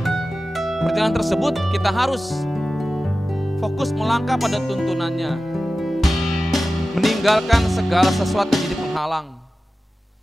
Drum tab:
CC |------|------|------|------|
RD |------|------|------|------|
SD |------|------|------|------|
BD |------|------|------|------|

CC |x-----|------|
RD |--x-xx|x-x-x-|
SD |o-o-o-|o-o-o-|
BD |o-----|o-----|